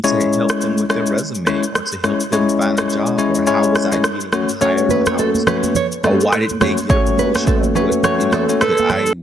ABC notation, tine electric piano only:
X:1
M:4/4
L:1/16
Q:"Swing 16ths" 1/4=105
K:C#phr
V:1 name="Tine electric piano"
[G,CEc]6 [G,CEc]2 z2 [G,CEc] z3 [G,CEc] z | [G,CEc]3 [G,CEc]3 [G,CEc]2 [G,CEc]3 [G,CEc] z2 [A,CFc] z | [A,CFc]6 [A,CFc]2 z2 [A,CFc] z3 [A,CFc] z | [A,CFc]3 [A,CFc]3 [A,CFc]2 [A,CFc]3 [A,CFc] z4 |]